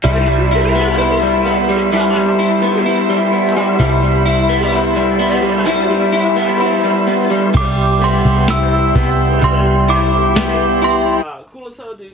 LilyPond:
<<
  \new Staff \with { instrumentName = "Synth bell" } { \time 4/4 \key c \major \tempo 4 = 64 r1 | r1 | d'''8 c'''8 e'''4 c'''8 d'''4 c'''8 | }
  \new Staff \with { instrumentName = "Tonewheel organ" } { \time 4/4 \key c \major <g' e'' b'' c'''>1~ | <g' e'' b'' c'''>1 | <g' e'' g'' c'''>1 | }
  \new Staff \with { instrumentName = "Clean electric guitar" } { \time 4/4 \key c \major <g e'>16 g16 e'16 b16 e'16 g16 b16 g16 <g e'>16 g16 e'16 b16 e'16 g16 b16 g16 | <g e'>16 g16 e'16 b16 e'16 g16 b16 g16 <g e'>16 g16 e'16 b16 e'16 g16 b16 g16 | g8 b8 e'8 b8 g8 e'8 b8 e'8 | }
  \new Staff \with { instrumentName = "Picked electric bass" } { \clef bass \time 4/4 \key c \major c,1 | c,1 | c,8. c,8. c,8 c,2 | }
  \new DrumStaff \with { instrumentName = "Drums" } \drummode { \time 4/4 r4 r4 r4 r4 | r4 r4 r4 r4 | <cymc hh bd>4 <hh sn>8 bd8 hh4 <hh sn>4 | }
>>